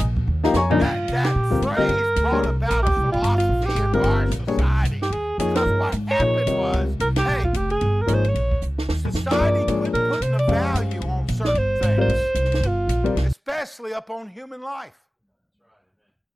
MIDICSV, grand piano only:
0, 0, Header, 1, 2, 480
1, 0, Start_track
1, 0, Tempo, 268336
1, 1456, Time_signature, 4, 2, 24, 8
1, 23843, End_track
2, 0, Start_track
2, 0, Title_t, "Grand piano"
2, 0, Program_c, 0, 0
2, 779, Note_on_c, 0, 53, 74
2, 786, Note_on_c, 0, 58, 68
2, 791, Note_on_c, 0, 63, 75
2, 795, Note_on_c, 0, 67, 94
2, 797, Note_on_c, 0, 82, 90
2, 801, Note_on_c, 0, 70, 70
2, 810, Note_on_c, 0, 75, 65
2, 814, Note_on_c, 0, 77, 68
2, 953, Note_off_c, 0, 53, 0
2, 956, Note_off_c, 0, 58, 0
2, 959, Note_off_c, 0, 63, 0
2, 960, Note_off_c, 0, 67, 0
2, 975, Note_off_c, 0, 82, 0
2, 977, Note_off_c, 0, 70, 0
2, 982, Note_off_c, 0, 75, 0
2, 984, Note_off_c, 0, 77, 0
2, 1010, Note_on_c, 0, 85, 103
2, 1011, Note_on_c, 0, 80, 81
2, 1018, Note_on_c, 0, 82, 78
2, 1034, Note_on_c, 0, 73, 74
2, 1251, Note_on_c, 0, 49, 85
2, 1266, Note_on_c, 0, 58, 86
2, 1268, Note_on_c, 0, 53, 81
2, 1272, Note_on_c, 0, 62, 99
2, 1354, Note_off_c, 0, 80, 0
2, 1354, Note_off_c, 0, 85, 0
2, 1358, Note_off_c, 0, 82, 0
2, 1366, Note_off_c, 0, 73, 0
2, 1429, Note_off_c, 0, 49, 0
2, 1436, Note_off_c, 0, 58, 0
2, 1437, Note_off_c, 0, 53, 0
2, 1439, Note_off_c, 0, 62, 0
2, 2689, Note_on_c, 0, 55, 56
2, 2692, Note_on_c, 0, 50, 57
2, 2702, Note_on_c, 0, 65, 55
2, 2708, Note_on_c, 0, 70, 64
2, 2709, Note_on_c, 0, 60, 57
2, 2871, Note_off_c, 0, 55, 0
2, 2872, Note_off_c, 0, 50, 0
2, 2877, Note_off_c, 0, 65, 0
2, 2881, Note_off_c, 0, 60, 0
2, 2881, Note_off_c, 0, 70, 0
2, 3183, Note_on_c, 0, 50, 68
2, 3185, Note_on_c, 0, 55, 61
2, 3188, Note_on_c, 0, 60, 59
2, 3196, Note_on_c, 0, 65, 57
2, 3203, Note_on_c, 0, 67, 69
2, 3359, Note_off_c, 0, 50, 0
2, 3360, Note_off_c, 0, 55, 0
2, 3362, Note_off_c, 0, 60, 0
2, 3366, Note_off_c, 0, 65, 0
2, 3369, Note_off_c, 0, 67, 0
2, 4149, Note_on_c, 0, 55, 65
2, 4149, Note_on_c, 0, 58, 60
2, 4149, Note_on_c, 0, 62, 58
2, 4164, Note_on_c, 0, 68, 55
2, 4168, Note_on_c, 0, 73, 74
2, 4324, Note_off_c, 0, 55, 0
2, 4324, Note_off_c, 0, 58, 0
2, 4324, Note_off_c, 0, 62, 0
2, 4332, Note_off_c, 0, 68, 0
2, 4334, Note_off_c, 0, 73, 0
2, 7031, Note_on_c, 0, 50, 62
2, 7034, Note_on_c, 0, 60, 64
2, 7040, Note_on_c, 0, 55, 58
2, 7047, Note_on_c, 0, 65, 57
2, 7047, Note_on_c, 0, 70, 69
2, 7673, Note_off_c, 0, 50, 0
2, 7674, Note_off_c, 0, 60, 0
2, 7677, Note_off_c, 0, 55, 0
2, 7680, Note_off_c, 0, 70, 0
2, 7681, Note_off_c, 0, 65, 0
2, 8000, Note_on_c, 0, 58, 57
2, 8001, Note_on_c, 0, 55, 60
2, 8014, Note_on_c, 0, 62, 57
2, 8014, Note_on_c, 0, 68, 57
2, 8015, Note_on_c, 0, 73, 73
2, 8176, Note_off_c, 0, 55, 0
2, 8176, Note_off_c, 0, 58, 0
2, 8183, Note_off_c, 0, 62, 0
2, 8183, Note_off_c, 0, 68, 0
2, 8183, Note_off_c, 0, 73, 0
2, 9640, Note_on_c, 0, 53, 51
2, 9649, Note_on_c, 0, 68, 46
2, 9654, Note_on_c, 0, 58, 43
2, 9658, Note_on_c, 0, 63, 47
2, 9666, Note_on_c, 0, 73, 54
2, 10355, Note_off_c, 0, 53, 0
2, 10359, Note_off_c, 0, 68, 0
2, 10362, Note_off_c, 0, 58, 0
2, 10364, Note_off_c, 0, 63, 0
2, 10368, Note_off_c, 0, 73, 0
2, 11086, Note_on_c, 0, 63, 51
2, 11087, Note_on_c, 0, 58, 44
2, 11089, Note_on_c, 0, 53, 50
2, 11092, Note_on_c, 0, 68, 48
2, 11103, Note_on_c, 0, 73, 57
2, 11347, Note_off_c, 0, 58, 0
2, 11347, Note_off_c, 0, 63, 0
2, 11349, Note_off_c, 0, 53, 0
2, 11350, Note_off_c, 0, 68, 0
2, 11355, Note_off_c, 0, 73, 0
2, 11567, Note_on_c, 0, 48, 46
2, 11571, Note_on_c, 0, 55, 52
2, 11577, Note_on_c, 0, 65, 44
2, 11580, Note_on_c, 0, 70, 49
2, 11584, Note_on_c, 0, 75, 53
2, 12277, Note_off_c, 0, 48, 0
2, 12280, Note_off_c, 0, 55, 0
2, 12282, Note_off_c, 0, 65, 0
2, 12284, Note_off_c, 0, 70, 0
2, 12286, Note_off_c, 0, 75, 0
2, 14423, Note_on_c, 0, 53, 57
2, 14438, Note_on_c, 0, 58, 48
2, 14440, Note_on_c, 0, 63, 51
2, 14441, Note_on_c, 0, 68, 54
2, 14448, Note_on_c, 0, 73, 62
2, 14692, Note_off_c, 0, 53, 0
2, 14700, Note_off_c, 0, 58, 0
2, 14701, Note_off_c, 0, 63, 0
2, 14701, Note_off_c, 0, 68, 0
2, 14705, Note_off_c, 0, 73, 0
2, 16660, Note_on_c, 0, 53, 57
2, 16661, Note_on_c, 0, 62, 56
2, 16664, Note_on_c, 0, 58, 53
2, 16671, Note_on_c, 0, 68, 48
2, 16675, Note_on_c, 0, 70, 67
2, 17281, Note_off_c, 0, 53, 0
2, 17281, Note_off_c, 0, 62, 0
2, 17283, Note_off_c, 0, 58, 0
2, 17286, Note_off_c, 0, 68, 0
2, 17288, Note_off_c, 0, 70, 0
2, 17316, Note_on_c, 0, 53, 54
2, 17322, Note_on_c, 0, 58, 53
2, 17325, Note_on_c, 0, 62, 49
2, 17325, Note_on_c, 0, 73, 54
2, 17333, Note_on_c, 0, 68, 50
2, 18024, Note_off_c, 0, 53, 0
2, 18027, Note_off_c, 0, 58, 0
2, 18029, Note_off_c, 0, 62, 0
2, 18029, Note_off_c, 0, 73, 0
2, 18033, Note_off_c, 0, 68, 0
2, 18737, Note_on_c, 0, 56, 57
2, 18741, Note_on_c, 0, 61, 51
2, 18745, Note_on_c, 0, 67, 50
2, 18755, Note_on_c, 0, 77, 60
2, 18756, Note_on_c, 0, 72, 53
2, 20066, Note_off_c, 0, 56, 0
2, 20068, Note_off_c, 0, 61, 0
2, 20069, Note_off_c, 0, 67, 0
2, 20074, Note_off_c, 0, 77, 0
2, 20075, Note_off_c, 0, 72, 0
2, 21420, Note_on_c, 0, 55, 66
2, 21428, Note_on_c, 0, 65, 60
2, 21429, Note_on_c, 0, 60, 59
2, 21439, Note_on_c, 0, 70, 64
2, 21442, Note_on_c, 0, 74, 73
2, 21595, Note_off_c, 0, 55, 0
2, 21599, Note_off_c, 0, 65, 0
2, 21600, Note_off_c, 0, 60, 0
2, 21605, Note_off_c, 0, 70, 0
2, 21606, Note_off_c, 0, 74, 0
2, 23322, Note_on_c, 0, 55, 70
2, 23326, Note_on_c, 0, 60, 56
2, 23329, Note_on_c, 0, 65, 58
2, 23333, Note_on_c, 0, 70, 59
2, 23336, Note_on_c, 0, 74, 72
2, 23505, Note_off_c, 0, 55, 0
2, 23507, Note_off_c, 0, 60, 0
2, 23508, Note_off_c, 0, 65, 0
2, 23510, Note_off_c, 0, 70, 0
2, 23511, Note_off_c, 0, 74, 0
2, 23843, End_track
0, 0, End_of_file